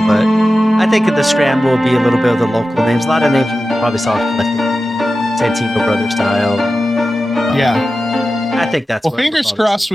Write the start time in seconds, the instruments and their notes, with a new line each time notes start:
Already playing: cello F2, viola A3, violin A4 C6
1.06 viola D4
1.48 viola C4
2.76 cello A#2, viola D4, violin A#4 G5
3.22 viola D4, violin A#4
3.70 viola D4, violin A#4 F5
4.15 cello A#2, viola D4, violin A#4 A#5
4.58 viola D4, violin A#4
4.99 viola D4, violin A#4 A5
5.39 cello A#2, viola D4, violin A#4 G5
5.79 viola D4, violin A#4
6.18 viola D4, violin A#4 F5
6.58 cello A#2, viola D4, violin A#4 D5
6.97 viola D4, violin A#4
7.36 viola D4, violin A#4 D#5
7.57 violin G5
7.74 cello A#2, viola C4, violin A4 F5
8.12 viola C4, violin A4
8.51 viola C4, violin A4 G5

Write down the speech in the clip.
But I think the scramble will be a little bit of the local names. A lot of names we probably saw at collective weekend, like Santino Brother style, and uh, yeah. I think that's Well, what we'll fingers crossed see.